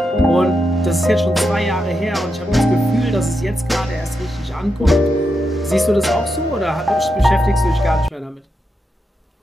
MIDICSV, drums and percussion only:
0, 0, Header, 1, 2, 480
1, 0, Start_track
1, 0, Tempo, 1169591
1, 79, Time_signature, 4, 2, 24, 8
1, 3317, End_track
2, 0, Start_track
2, 0, Title_t, "Drums"
2, 77, Note_on_c, 9, 25, 33
2, 557, Note_off_c, 9, 25, 0
2, 557, Note_on_c, 9, 25, 34
2, 557, Note_on_c, 9, 38, 39
2, 557, Note_on_c, 9, 44, 45
2, 598, Note_off_c, 9, 38, 0
2, 598, Note_off_c, 9, 44, 0
2, 878, Note_on_c, 9, 38, 23
2, 919, Note_off_c, 9, 38, 0
2, 1037, Note_off_c, 9, 25, 0
2, 1037, Note_on_c, 9, 25, 29
2, 1037, Note_on_c, 9, 38, 26
2, 1078, Note_off_c, 9, 38, 0
2, 1516, Note_off_c, 9, 25, 0
2, 1516, Note_on_c, 9, 25, 33
2, 1516, Note_on_c, 9, 38, 37
2, 1516, Note_on_c, 9, 44, 40
2, 1557, Note_off_c, 9, 38, 0
2, 1557, Note_off_c, 9, 44, 0
2, 1997, Note_off_c, 9, 25, 0
2, 1997, Note_on_c, 9, 25, 33
2, 1997, Note_on_c, 9, 38, 26
2, 2038, Note_off_c, 9, 38, 0
2, 2475, Note_off_c, 9, 25, 0
2, 2475, Note_on_c, 9, 25, 33
2, 2475, Note_on_c, 9, 38, 37
2, 2475, Note_on_c, 9, 44, 50
2, 2516, Note_off_c, 9, 38, 0
2, 2516, Note_off_c, 9, 44, 0
2, 2958, Note_off_c, 9, 25, 0
2, 2958, Note_on_c, 9, 25, 32
2, 3317, Note_off_c, 9, 25, 0
2, 3317, End_track
0, 0, End_of_file